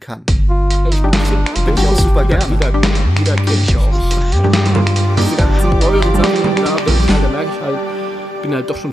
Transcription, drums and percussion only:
0.28 kick loud
0.28 closed hi-hat medium
0.70 closed hi-hat medium
0.92 closed hi-hat medium
1.13 snare loud
1.13 closed hi-hat medium
1.25 closed hi-hat medium
1.46 finger snap medium
1.46 closed hi-hat medium
1.56 closed hi-hat medium
1.77 open hi-hat loud
1.98 kick loud
1.98 closed hi-hat medium
2.31 kick medium
2.41 closed hi-hat medium
2.62 finger snap medium
2.62 closed hi-hat medium
2.83 finger snap medium
2.83 snare loud
2.83 closed hi-hat medium
2.95 closed hi-hat medium
3.17 finger snap medium
3.17 closed hi-hat medium
3.26 closed hi-hat medium
3.38 finger snap medium
3.47 open hi-hat loud
3.68 kick loud
3.68 closed hi-hat medium
4.11 closed hi-hat medium
4.32 closed hi-hat medium
4.44 high conga medium
4.53 snare loud
4.53 closed hi-hat medium
4.66 closed hi-hat medium
4.66 high conga medium
4.75 muted conga medium
4.75 low conga medium
4.87 finger snap medium
4.87 closed hi-hat medium
4.96 closed hi-hat medium
5.17 open hi-hat medium
5.17 low conga loud
5.39 kick loud
5.39 closed hi-hat medium
5.61 muted conga soft
5.72 kick medium
5.81 closed hi-hat medium
6.02 finger snap medium
6.02 closed hi-hat medium
6.14 high conga medium
6.24 finger snap medium
6.24 snare loud
6.24 closed hi-hat medium
6.36 closed hi-hat medium
6.44 high conga loud
6.44 low conga medium
6.57 finger snap medium
6.57 closed hi-hat medium
6.66 closed hi-hat medium
6.66 muted conga medium
6.78 finger snap medium
6.87 open hi-hat medium
6.87 low conga medium
7.00 muted conga medium
7.09 snare loud

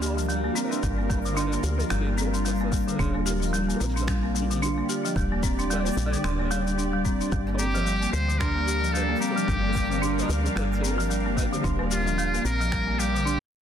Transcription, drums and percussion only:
0.02 shaker medium
0.18 shaker soft
0.29 shaker soft
0.56 shaker medium
0.72 shaker soft
0.83 kick loud
0.83 shaker soft
1.10 kick loud
1.10 shaker medium
1.26 shaker soft
1.37 shaker soft
1.53 shaker soft
1.64 shaker medium
1.80 shaker soft
1.90 finger snap medium
1.90 shaker soft
2.18 shaker medium
2.34 shaker soft
2.46 shaker soft
2.72 kick medium
2.72 shaker medium
2.88 shaker soft
2.99 kick loud
2.99 shaker soft
3.27 shaker medium
3.42 shaker soft
3.54 shaker soft
3.70 shaker soft
3.81 shaker medium
3.97 shaker soft
4.08 finger snap medium
4.08 kick loud
4.08 shaker soft
4.36 shaker medium
4.51 shaker soft
4.63 shaker soft
4.90 shaker medium
5.05 shaker soft
5.16 kick loud
5.16 shaker soft
5.43 kick loud
5.43 shaker medium
5.59 shaker soft
5.71 shaker soft
5.86 shaker soft
5.98 shaker medium
6.13 shaker soft
6.24 finger snap medium
6.24 shaker soft
6.52 shaker medium
6.67 shaker soft
6.79 shaker soft
7.05 kick medium
7.05 shaker medium
7.21 shaker soft
7.32 kick loud
7.32 shaker soft
7.59 shaker medium
7.75 shaker soft
7.87 shaker soft
8.02 shaker soft
8.14 shaker medium
8.30 shaker soft
8.40 finger snap medium
8.40 kick loud
8.40 shaker soft
8.68 shaker medium
8.84 shaker soft
8.95 shaker soft
9.22 shaker medium
9.38 shaker soft
9.48 kick loud
9.48 shaker soft
9.75 kick medium
9.75 shaker medium
9.92 shaker soft
10.03 shaker soft
10.19 shaker soft
10.30 shaker medium
10.46 shaker soft
10.57 finger snap medium
10.57 shaker soft
10.85 shaker medium
11.00 shaker soft
11.11 shaker soft
11.37 kick medium
11.37 shaker medium
11.53 shaker soft
11.64 kick loud
11.64 shaker soft
11.91 shaker medium
12.07 shaker soft
12.19 shaker soft
12.34 shaker soft
12.46 shaker medium
12.61 shaker soft
12.72 finger snap medium
12.72 kick loud
12.72 shaker soft
13.00 shaker medium
13.16 shaker soft
13.27 shaker soft

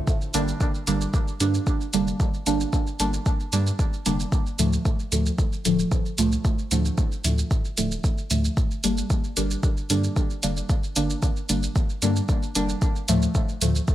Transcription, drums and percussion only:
0.07 kick loud
0.07 shaker soft
0.21 shaker soft
0.34 closed hi-hat medium
0.34 shaker medium
0.48 shaker soft
0.61 kick loud
0.61 shaker soft
0.75 shaker soft
0.87 closed hi-hat medium
0.87 shaker medium
1.01 shaker soft
1.14 kick loud
1.14 shaker soft
1.28 shaker soft
1.40 closed hi-hat medium
1.40 shaker medium
1.54 shaker soft
1.67 kick loud
1.67 shaker soft
1.81 shaker soft
1.94 closed hi-hat medium
1.94 shaker medium
2.07 shaker soft
2.20 kick loud
2.20 shaker soft
2.34 shaker soft
2.47 closed hi-hat medium
2.47 shaker medium
2.60 shaker soft
2.73 kick loud
2.73 shaker soft
2.87 shaker soft
3.00 closed hi-hat medium
3.00 shaker medium
3.14 shaker soft
3.26 kick loud
3.26 shaker soft
3.40 shaker soft
3.53 closed hi-hat medium
3.53 shaker medium
3.67 shaker soft
3.79 kick loud
3.79 shaker soft
3.93 shaker soft
4.06 closed hi-hat medium
4.06 shaker medium
4.20 shaker soft
4.32 kick loud
4.32 shaker soft
4.46 shaker soft
4.59 closed hi-hat medium
4.59 shaker medium
4.73 shaker soft
4.85 kick loud
4.85 shaker soft
5.00 shaker soft
5.12 closed hi-hat medium
5.12 shaker medium
5.26 shaker soft
5.38 kick loud
5.38 shaker soft
5.53 shaker soft
5.65 closed hi-hat medium
5.65 shaker medium
5.79 shaker soft
5.92 kick loud
5.92 shaker soft
6.06 shaker soft
6.18 closed hi-hat medium
6.18 shaker medium
6.32 shaker soft
6.45 kick loud
6.45 shaker soft
6.59 shaker soft
6.71 closed hi-hat medium
6.71 shaker medium
6.85 shaker soft
6.98 kick loud
6.98 shaker soft
7.12 shaker soft
7.24 closed hi-hat medium
7.24 shaker medium
7.38 shaker soft
7.51 kick loud
7.51 shaker soft
7.65 shaker soft
7.78 closed hi-hat medium
7.78 shaker medium
7.91 shaker soft
8.04 kick loud
8.04 shaker soft
8.18 shaker soft
8.31 closed hi-hat medium
8.31 shaker medium
8.45 shaker soft
8.57 kick loud
8.57 shaker soft
8.71 shaker soft
8.84 closed hi-hat medium
8.84 shaker medium
8.98 shaker soft
9.10 kick loud
9.10 shaker soft
9.24 shaker soft
9.37 closed hi-hat medium
9.37 shaker medium
9.51 shaker soft
9.63 kick loud
9.63 shaker soft
9.77 shaker soft
9.90 closed hi-hat medium
9.90 shaker medium
10.04 shaker soft
10.16 kick loud
10.16 shaker soft
10.30 shaker soft
10.43 closed hi-hat medium
10.43 shaker medium
10.57 shaker soft
10.70 kick loud
10.70 shaker soft
10.84 shaker soft
10.96 closed hi-hat medium
10.96 shaker medium
11.10 shaker soft
11.23 kick loud
11.23 shaker soft
11.37 shaker soft
11.49 closed hi-hat medium
11.49 shaker medium
11.63 shaker soft
11.76 kick loud
11.76 shaker soft
11.90 shaker soft
12.02 closed hi-hat medium
12.02 shaker medium
12.16 shaker soft
12.29 kick loud
12.29 shaker soft
12.43 shaker soft
12.55 closed hi-hat medium
12.55 shaker medium
12.69 shaker soft
12.82 kick loud
12.82 shaker soft
12.96 shaker soft
13.08 closed hi-hat medium
13.08 shaker medium
13.22 shaker soft
13.35 kick loud
13.35 shaker soft
13.49 shaker soft
13.62 closed hi-hat medium
13.62 shaker medium
13.75 shaker soft
13.88 kick loud
13.88 shaker soft

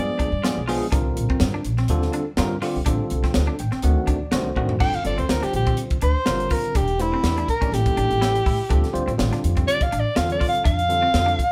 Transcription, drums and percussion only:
0.20 kick medium
0.20 closed hi-hat medium
0.44 snare medium
0.44 closed hi-hat medium
0.69 snare soft
0.69 open hi-hat medium
0.92 kick loud
0.92 closed hi-hat medium
1.17 closed hi-hat medium
1.30 kick medium
1.40 snare loud
1.40 closed hi-hat medium
1.65 closed hi-hat medium
1.77 snare soft
1.88 closed hi-hat medium
2.02 snare soft
2.13 closed hi-hat medium
2.37 snare loud
2.37 closed hi-hat medium
2.62 snare soft
2.62 open hi-hat medium
2.86 kick loud
2.86 closed hi-hat medium
3.10 closed hi-hat medium
3.24 kick medium
3.24 snare soft
3.34 snare loud
3.34 closed hi-hat medium
3.59 closed hi-hat medium
3.71 snare soft
3.82 closed hi-hat medium
4.07 kick medium
4.07 closed hi-hat medium
4.32 snare loud
4.32 closed hi-hat medium
4.56 kick medium
4.69 floor tom medium
4.80 kick loud
4.80 crash loud
4.93 closed hi-hat soft
5.05 closed hi-hat medium
5.18 closed hi-hat soft
5.29 snare loud
5.29 closed hi-hat medium
5.43 snare soft
5.43 closed hi-hat soft
5.54 closed hi-hat medium
5.67 kick medium
5.67 closed hi-hat soft
5.77 closed hi-hat medium
5.90 kick medium
5.90 closed hi-hat soft
6.01 closed hi-hat medium
6.26 snare medium
6.26 closed hi-hat medium
6.40 closed hi-hat soft
6.50 kick medium
6.50 open hi-hat medium
6.64 closed hi-hat soft
6.75 kick loud
6.75 closed hi-hat medium
6.88 closed hi-hat soft
7.00 closed hi-hat medium
7.24 snare loud
7.24 closed hi-hat medium
7.37 closed hi-hat soft
7.48 kick medium
7.48 closed hi-hat medium
7.62 kick medium
7.62 closed hi-hat soft
7.74 closed hi-hat medium
7.86 kick medium
7.86 closed hi-hat soft
7.97 closed hi-hat medium
8.11 closed hi-hat soft
8.22 snare medium
8.22 closed hi-hat medium
8.35 closed hi-hat soft
8.46 kick medium
8.46 open hi-hat medium
8.70 kick loud
8.70 closed hi-hat medium
8.84 snare soft
8.84 closed hi-hat soft
8.95 closed hi-hat medium
9.08 closed hi-hat soft
9.19 snare loud
9.19 closed hi-hat medium
9.33 snare soft
9.33 closed hi-hat soft
9.44 closed hi-hat medium
9.57 kick medium
9.57 closed hi-hat soft
9.68 closed hi-hat medium
9.81 kick medium
9.81 closed hi-hat soft
9.92 closed hi-hat medium
10.16 snare medium
10.16 closed hi-hat medium
10.30 closed hi-hat soft
10.41 kick medium
10.41 open hi-hat medium
10.55 closed hi-hat soft
10.65 kick loud
10.65 closed hi-hat medium
10.79 closed hi-hat soft
10.90 closed hi-hat medium
11.14 snare loud
11.14 closed hi-hat medium
11.28 closed hi-hat soft
11.39 kick medium
11.39 closed hi-hat medium

